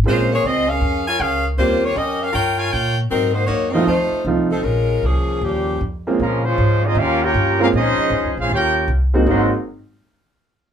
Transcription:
X:1
M:4/4
L:1/8
Q:"Swing" 1/4=156
K:Ab
V:1 name="Trumpet section"
z8 | z8 | z8 | z8 |
[A,DFB] [A,DFc]2 [CFAe] [DGBf] [FBdg]2 [DGBf] | [DAce]3 [DAcf] [FBdg]2 z2 | [Be_gc'] z6 z |]
V:2 name="Saxophone section"
[A,DFc] [B,FAd] [CFAe] [DABf]2 [FBda] [DABf] z | [B,FGc] [B,FGd] [DGBe] [DGBf] [FBdg] [FBda] [FBdg] z | [_G,CEB] [B,E_Gc] [B,EGd] [CGBe] [=A,EFc]2 z [F,CE=A] | [A,DFB]2 [F,B,DA]2 [F,B,DG]2 z2 |
z8 | z8 | z8 |]
V:3 name="Grand piano"
[A,B,CDF] z6 z | [G,B,CDF] z6 z | z3 [F,=A,CEF] z2 [F,A,CEF] z | z6 z [A,B,CDF] |
z6 z [A,B,CDF] | z6 z [A,B,CE_G] | [A,B,CE_G] z6 z |]
V:4 name="Trombone section"
z8 | z8 | z8 | z4 [B,,D,G,]2 z2 |
[D,F,B,] [F,A,D]2 E [B,DF] [B,DG]2 [B,DF] | [F,A,E]3 [A,DF] [B,DG]2 z2 | [A,,E,_G,C] z6 z |]
V:5 name="Upright bass" clef=bass
B,,,2 D,,2 F,,2 D,,2 | E,,2 F,,2 G,,2 B,,2 | A,,2 _G,,2 F,, z C,,2 | B,,,2 C,,2 E,,2 F,,2 |
B,,2 A,,2 E,,2 G,,2 | B,, z (3F,, D,, B,,, E,,2 C,,2 | A,,, z6 z |]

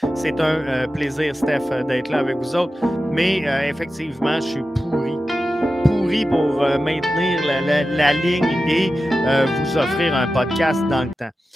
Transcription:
X:1
M:4/4
L:1/16
Q:1/4=86
K:Dm
V:1 name="Lead electric guitar"
z16 | z12 z2 F2- | F8 A2 c4 c2 | B4 A2 G2 G4 E3 z |]
V:2 name="Grand piano"
[CDFA]6 z2 [CDFA]3 z [CDFG]3 z | [B,EGB]6 z2 [B,EGB]3 z [B,EGB]3 z | [CDFA]3 z [CDF^GA]6 z6 | [B,E^FGB]3 z [B,EG]6 z6 |]
V:3 name="Grand piano" clef=bass
[D,,D,]16 | [E,,G,]16 | [D,,D,]16 | [E,,E,]16 |]
V:4 name="Ambient pad" clef=bass
z16 | z16 | [D,,C,F,]16 | [E,,B,,G,]16 |]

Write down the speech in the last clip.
C'est un euh, plaisir, Steph, euh, d'être là avec vous autres. Mais euh, effectivement, je suis pourri. Pourri pour maintenir la, ligne et vous offrir un podcast dans le temps.